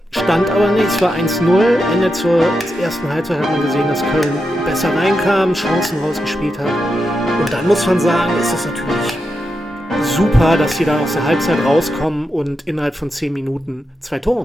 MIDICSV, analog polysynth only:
0, 0, Header, 1, 2, 480
1, 0, Start_track
1, 0, Key_signature, -3, "major"
1, 0, Tempo, 405405
1, 207, Time_signature, 4, 2, 24, 8
1, 14268, End_track
2, 0, Start_track
2, 0, Title_t, "Analog polysynth"
2, 0, Program_c, 0, 90
2, 204, Note_on_c, 0, 67, 68
2, 204, Note_on_c, 0, 74, 67
2, 204, Note_on_c, 0, 79, 80
2, 205, Note_on_c, 0, 58, 77
2, 205, Note_on_c, 0, 63, 69
2, 899, Note_off_c, 0, 58, 0
2, 899, Note_off_c, 0, 63, 0
2, 899, Note_off_c, 0, 67, 0
2, 899, Note_off_c, 0, 74, 0
2, 899, Note_off_c, 0, 79, 0
2, 925, Note_on_c, 0, 58, 87
2, 925, Note_on_c, 0, 63, 81
2, 925, Note_on_c, 0, 67, 81
2, 925, Note_on_c, 0, 74, 80
2, 926, Note_on_c, 0, 79, 96
2, 2099, Note_off_c, 0, 67, 0
2, 2100, Note_off_c, 0, 58, 0
2, 2100, Note_off_c, 0, 63, 0
2, 2100, Note_off_c, 0, 74, 0
2, 2100, Note_off_c, 0, 79, 0
2, 2125, Note_on_c, 0, 74, 89
2, 2126, Note_on_c, 0, 58, 93
2, 2126, Note_on_c, 0, 63, 85
2, 2126, Note_on_c, 0, 67, 85
2, 2126, Note_on_c, 0, 82, 105
2, 2397, Note_off_c, 0, 58, 0
2, 2397, Note_off_c, 0, 63, 0
2, 2397, Note_off_c, 0, 67, 0
2, 2397, Note_off_c, 0, 74, 0
2, 2397, Note_off_c, 0, 82, 0
2, 2846, Note_on_c, 0, 58, 89
2, 2846, Note_on_c, 0, 67, 83
2, 2846, Note_on_c, 0, 74, 82
2, 2846, Note_on_c, 0, 82, 96
2, 2847, Note_on_c, 0, 63, 80
2, 3117, Note_off_c, 0, 58, 0
2, 3117, Note_off_c, 0, 63, 0
2, 3117, Note_off_c, 0, 67, 0
2, 3117, Note_off_c, 0, 74, 0
2, 3117, Note_off_c, 0, 82, 0
2, 4047, Note_on_c, 0, 60, 74
2, 4047, Note_on_c, 0, 65, 68
2, 4047, Note_on_c, 0, 68, 69
2, 4047, Note_on_c, 0, 75, 70
2, 4047, Note_on_c, 0, 79, 82
2, 4740, Note_off_c, 0, 79, 0
2, 4741, Note_off_c, 0, 60, 0
2, 4741, Note_off_c, 0, 65, 0
2, 4741, Note_off_c, 0, 68, 0
2, 4741, Note_off_c, 0, 75, 0
2, 4765, Note_on_c, 0, 65, 80
2, 4766, Note_on_c, 0, 60, 86
2, 4766, Note_on_c, 0, 68, 78
2, 4766, Note_on_c, 0, 75, 78
2, 4766, Note_on_c, 0, 79, 96
2, 5940, Note_off_c, 0, 60, 0
2, 5940, Note_off_c, 0, 65, 0
2, 5940, Note_off_c, 0, 68, 0
2, 5940, Note_off_c, 0, 75, 0
2, 5940, Note_off_c, 0, 79, 0
2, 5965, Note_on_c, 0, 60, 92
2, 5965, Note_on_c, 0, 65, 89
2, 5965, Note_on_c, 0, 80, 103
2, 5966, Note_on_c, 0, 68, 85
2, 5966, Note_on_c, 0, 75, 86
2, 6237, Note_off_c, 0, 60, 0
2, 6237, Note_off_c, 0, 65, 0
2, 6237, Note_off_c, 0, 68, 0
2, 6237, Note_off_c, 0, 75, 0
2, 6237, Note_off_c, 0, 80, 0
2, 6685, Note_on_c, 0, 60, 88
2, 6685, Note_on_c, 0, 65, 82
2, 6685, Note_on_c, 0, 68, 83
2, 6685, Note_on_c, 0, 75, 82
2, 6685, Note_on_c, 0, 80, 100
2, 6957, Note_off_c, 0, 60, 0
2, 6957, Note_off_c, 0, 65, 0
2, 6957, Note_off_c, 0, 68, 0
2, 6957, Note_off_c, 0, 75, 0
2, 6957, Note_off_c, 0, 80, 0
2, 7885, Note_on_c, 0, 58, 78
2, 7885, Note_on_c, 0, 65, 69
2, 7885, Note_on_c, 0, 68, 69
2, 7885, Note_on_c, 0, 74, 71
2, 7885, Note_on_c, 0, 80, 81
2, 8579, Note_off_c, 0, 58, 0
2, 8579, Note_off_c, 0, 65, 0
2, 8579, Note_off_c, 0, 74, 0
2, 8579, Note_off_c, 0, 80, 0
2, 8580, Note_off_c, 0, 68, 0
2, 8605, Note_on_c, 0, 65, 81
2, 8605, Note_on_c, 0, 74, 80
2, 8605, Note_on_c, 0, 80, 95
2, 8606, Note_on_c, 0, 58, 88
2, 8606, Note_on_c, 0, 68, 81
2, 9779, Note_off_c, 0, 74, 0
2, 9780, Note_off_c, 0, 58, 0
2, 9780, Note_off_c, 0, 65, 0
2, 9780, Note_off_c, 0, 68, 0
2, 9780, Note_off_c, 0, 80, 0
2, 9805, Note_on_c, 0, 58, 96
2, 9805, Note_on_c, 0, 65, 86
2, 9805, Note_on_c, 0, 68, 85
2, 9805, Note_on_c, 0, 74, 83
2, 9805, Note_on_c, 0, 82, 102
2, 10077, Note_off_c, 0, 58, 0
2, 10077, Note_off_c, 0, 65, 0
2, 10077, Note_off_c, 0, 68, 0
2, 10077, Note_off_c, 0, 74, 0
2, 10077, Note_off_c, 0, 82, 0
2, 10526, Note_on_c, 0, 58, 89
2, 10526, Note_on_c, 0, 65, 80
2, 10526, Note_on_c, 0, 68, 83
2, 10526, Note_on_c, 0, 74, 83
2, 10526, Note_on_c, 0, 82, 100
2, 10797, Note_off_c, 0, 58, 0
2, 10797, Note_off_c, 0, 65, 0
2, 10797, Note_off_c, 0, 68, 0
2, 10797, Note_off_c, 0, 74, 0
2, 10797, Note_off_c, 0, 82, 0
2, 11725, Note_on_c, 0, 58, 74
2, 11725, Note_on_c, 0, 62, 71
2, 11725, Note_on_c, 0, 79, 83
2, 11726, Note_on_c, 0, 68, 68
2, 11726, Note_on_c, 0, 72, 72
2, 12420, Note_off_c, 0, 58, 0
2, 12420, Note_off_c, 0, 62, 0
2, 12420, Note_off_c, 0, 68, 0
2, 12420, Note_off_c, 0, 72, 0
2, 12420, Note_off_c, 0, 79, 0
2, 12445, Note_on_c, 0, 72, 79
2, 12446, Note_on_c, 0, 58, 86
2, 12446, Note_on_c, 0, 62, 83
2, 12446, Note_on_c, 0, 68, 81
2, 12446, Note_on_c, 0, 79, 96
2, 13620, Note_off_c, 0, 58, 0
2, 13620, Note_off_c, 0, 62, 0
2, 13620, Note_off_c, 0, 68, 0
2, 13620, Note_off_c, 0, 72, 0
2, 13620, Note_off_c, 0, 79, 0
2, 13644, Note_on_c, 0, 80, 105
2, 13645, Note_on_c, 0, 58, 95
2, 13645, Note_on_c, 0, 62, 86
2, 13645, Note_on_c, 0, 68, 86
2, 13645, Note_on_c, 0, 72, 87
2, 13916, Note_off_c, 0, 80, 0
2, 13917, Note_off_c, 0, 58, 0
2, 13917, Note_off_c, 0, 62, 0
2, 13917, Note_off_c, 0, 68, 0
2, 13917, Note_off_c, 0, 72, 0
2, 14268, End_track
0, 0, End_of_file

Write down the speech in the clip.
Stand aber nicht. Es war 1-0. Ende zur ersten Halbzeit hat man gesehen, dass Köln besser reinkam, Chancen rausgespielt hat. Und dann muss man sagen, ist das natürlich super, dass sie dann aus der Halbzeit rauskommen und innerhalb von zehn Minuten zwei Tore